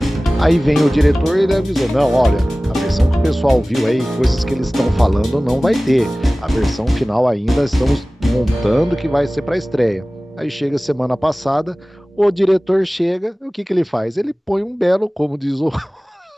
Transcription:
Already playing: F3 A#3 D#4 G#4 C5
0.01 A#1, snare, low conga
0.15 floor tom
0.26 A#1 F3 A#3 D#4 F4 G#4 C5, kick, crash
0.39 D#2, kick, closed hi-hat
0.51 muted upright bass stroke, closed hi-hat
0.65 A#1
0.75 F3 A#3 D#4 G4 G#4 C5, snare, closed hi-hat
0.90 G2
1.01 D#2, kick, snare, closed hi-hat
1.15 F4, kick
1.26 closed hi-hat
1.51 A#1 D#4, closed hi-hat
1.65 closed hi-hat
1.75 snare, closed hi-hat
1.89 D#4, closed hi-hat
1.99 F3 A#3 D#4 G#4 D5, open hi-hat
2.14 closed hi-hat
2.25 A#1 F3 A#3 D#4 F4 G#4 A#4, kick, closed hi-hat
2.39 D#2, kick, closed hi-hat
2.50 muted upright bass stroke, closed hi-hat
2.64 A#1, closed hi-hat
2.74 F3 A#3 D#4 G4 G#4 D5, snare, closed hi-hat
2.89 G2, closed hi-hat
3.00 D#2, kick, closed hi-hat
3.13 F4, kick
3.25 closed hi-hat
3.49 A#1 D#4, kick, closed hi-hat
3.64 closed hi-hat
3.74 snare, closed hi-hat
3.88 D#4, closed hi-hat
3.98 F3 A#3 D#4 G#4 D#5, open hi-hat
4.13 closed hi-hat
4.24 A#1 F3 A#3 D#4 G#4 C5, kick, closed hi-hat
4.38 D#2, kick, closed hi-hat
4.49 muted upright bass stroke, closed hi-hat
4.62 A#1
4.73 F3 A#3 D#4 G#4 A#4, snare, closed hi-hat
4.88 G2
4.99 D#2, kick, closed hi-hat, low conga
5.13 kick
5.24 closed hi-hat
5.48 A#1, closed hi-hat
5.62 closed hi-hat, high conga
5.73 snare, closed hi-hat
5.87 closed hi-hat, high conga
5.98 F3 A#3 D#4 G#4 A#4, open hi-hat, low conga
6.12 closed hi-hat
6.23 A#1 A#3 D#4 F4, kick, snare, low conga
6.48 A#1 A#3 D#4 F4, kick, snare, low conga
6.62 A#1 A#3 D#4 F4, kick, snare, low conga
6.87 A#1 A#3 D#4 F4, kick, snare, low conga
7.48 A#1 A#3 D#4 F4, kick, snare, low conga
7.73 A#1 A#3 D#4 F4, kick, snare, low conga
7.86 A#1 A#3 D#4 F4, kick, snare, low conga
8.20 A#1 G3 C4 F4, kick, snare, high conga
8.26 A#4 D5
8.45 A#1 G3 C4, kick, crash, high conga
8.49 F4 A#4 D5

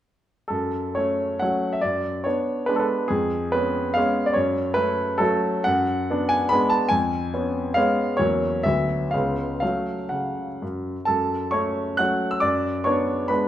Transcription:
0.48 F#2 A4
0.95 A3 C#4 C#5
1.39 F#3 A3 C#4 F#5
1.73 E5
1.81 F#2 D5
2.24 B3 D4 C#5
2.66 G#3 B3 D4 B4
2.76 A4 B4
3.08 F2 G#4
3.52 B3 C#4 B4
3.94 G#3 B3 C#4 F5
4.26 D5
4.34 F#2 C#5
4.74 A3 C#4 B4
5.18 F#3 A3 C#4 A4
5.64 F#2 F#5
6.10 B3 D4
6.29 G#5
6.49 G#3 B3 D4 B5
6.70 A5
6.89 F2 G#5
7.34 B3 C#4
7.74 G#3 B3 C#4 F5
8.17 E2 F#3 A#3 C#4 C#5
8.63 D2 F#3 B3 E5
9.11 C#2 G#3 B3 C#4 F5
9.60 F#3 A3 C#4 F5
10.09 C#3 F#5
10.62 F#2
11.05 F#2 A4 A5
11.51 A3 C#4 C#5 C#6
11.97 F#3 A3 C#4 F#5 F#6
12.31 E6
12.40 F#2 D5 D6
12.84 B3 D4 C#5 C#6
13.28 G#3 B3 D4 B4 B5

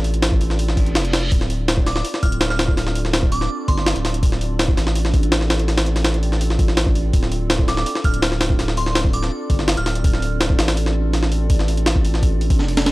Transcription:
Already playing: A1 C4 D4 F4 A4 D5
0.04 open hi-hat
0.14 closed hi-hat
0.22 snare, open hi-hat
0.32 kick
0.41 open hi-hat
0.50 snare
0.59 open hi-hat, reverse cymbal
0.68 snare
0.77 kick, open hi-hat
0.86 closed hi-hat
0.95 F1, snare, open hi-hat
1.05 closed hi-hat
1.13 snare, open hi-hat
1.32 D1 C4 D4 F4 A4 D5, kick, open hi-hat
1.41 snare
1.50 open hi-hat
1.68 snare, open hi-hat
1.77 kick
1.86 D6, snare, open hi-hat
1.96 D6, snare
2.05 open hi-hat
2.14 snare
2.23 D1 F6, kick, open hi-hat
2.32 closed hi-hat
2.41 snare, open hi-hat
2.50 F6, snare
2.59 snare, open hi-hat
2.68 kick
2.77 D1 C4 D4 F4 A4 D5, snare, open hi-hat
2.87 snare
2.95 open hi-hat
3.05 snare
3.14 snare, open hi-hat
3.23 kick
3.32 D6, open hi-hat
3.41 snare
3.68 G1 C6, kick, open hi-hat
3.78 snare
3.87 snare, open hi-hat
3.96 D1, closed hi-hat
4.05 snare, open hi-hat
4.14 closed hi-hat
4.23 C4 D4 F4 A4 D5, kick, open hi-hat
4.32 snare
4.41 open hi-hat
4.59 snare, open hi-hat
4.68 kick
4.77 A1, snare, open hi-hat
4.87 snare
4.95 open hi-hat
5.05 snare
5.14 kick, open hi-hat
5.23 closed hi-hat
5.32 snare, open hi-hat
5.41 snare
5.50 snare, open hi-hat
5.59 closed hi-hat
5.68 C4 D4 F4 A4 D5, snare, open hi-hat
5.78 snare, open hi-hat
5.86 closed hi-hat
5.96 snare, open hi-hat
6.04 snare, open hi-hat
6.14 closed hi-hat
6.23 open hi-hat
6.32 snare
6.41 open hi-hat
6.50 snare
6.59 A1, kick, open hi-hat
6.68 snare
6.77 snare, open hi-hat
6.86 kick
6.95 open hi-hat
7.13 D1 C4 D4 F4 A4 D5, kick, open hi-hat
7.23 snare
7.32 open hi-hat
7.50 snare, open hi-hat
7.59 kick
7.68 D6, snare, open hi-hat
7.77 D6, snare
7.86 open hi-hat
7.95 snare
8.04 D1 F6, kick, open hi-hat
8.14 closed hi-hat
8.22 snare, open hi-hat
8.32 snare
8.41 snare, open hi-hat
8.50 kick
8.59 D1 C4 D4 F4 A4 D5, snare, open hi-hat
8.68 snare
8.77 C6, open hi-hat
8.86 snare
8.95 snare, open hi-hat
9.05 kick
9.13 D6, open hi-hat
9.23 snare
9.50 G1, kick, open hi-hat
9.59 snare
9.68 snare, open hi-hat
9.77 D1 F6, closed hi-hat
9.86 snare, open hi-hat
9.95 closed hi-hat
10.04 C4 D4 F4 A4 D5, kick, open hi-hat
10.14 snare
10.22 open hi-hat
10.41 snare, open hi-hat
10.50 kick
10.59 A1, snare, open hi-hat
10.68 snare, open hi-hat
10.77 open hi-hat
10.86 snare
11.13 snare, open hi-hat
11.23 snare
11.32 open hi-hat
11.50 C4 D4 F4 A4 D5, kick, open hi-hat
11.59 snare
11.68 open hi-hat
11.77 closed hi-hat
11.86 snare, open hi-hat
11.96 kick
12.05 open hi-hat
12.14 snare
12.23 kick, open hi-hat
12.41 open hi-hat
12.50 kick, open hi-hat
12.59 F1, snare
12.68 open hi-hat
12.77 snare, open hi-hat
12.86 snare, open hi-hat

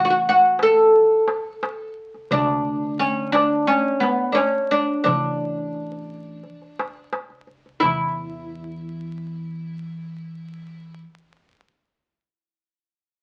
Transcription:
Already playing: A1
0.05 F#4, darbuka ka
0.10 F#4
0.26 F#4, darbuka ka
0.59 A4, darbuka tek
0.94 darbuka ka
1.28 darbuka tek
1.63 darbuka tek
2.14 darbuka ka
2.31 D2 D4, darbuka dum
2.84 darbuka ka
2.99 C#4, darbuka ka
3.32 D4, darbuka tek
3.67 C#4, darbuka ka
4.00 B3, darbuka tek
4.32 C#4 D4
4.38 darbuka tek
4.71 D4
5.04 A1 D4, darbuka dum
5.58 darbuka ka
5.74 darbuka ka
5.92 darbuka ka
6.43 darbuka ka
6.62 darbuka ka
6.79 darbuka tek
7.13 darbuka tek
7.30 darbuka ka
7.47 darbuka ka
7.66 darbuka ka
7.80 E2 E4, darbuka dum

